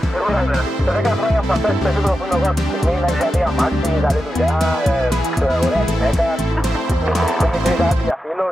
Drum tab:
HH |----------------|x-xxx-x-xxx-x-x-|x-xxx-x-xxx-x-x-|x-x-x-x-xxx-x-x-|
SD |o---o---o---o---|o---o---o---o---|o---o---o---o---|o---o---o---o---|
BD |o-----o---o-----|o-----o---o-----|o-----o---o-----|o-----o---o---o-|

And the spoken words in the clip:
εγώ θα πέρασω. Σε 10 χρόνια θα φτάσει στο επίπεδο που είμαι εγώ αυτή τη στιγμή, να έχει Ναι. δηλαδή αμάξι, καλή δουλειά, ε, ε, ωραία γυναίκα, μη- το μικρή δάτη για φίλο.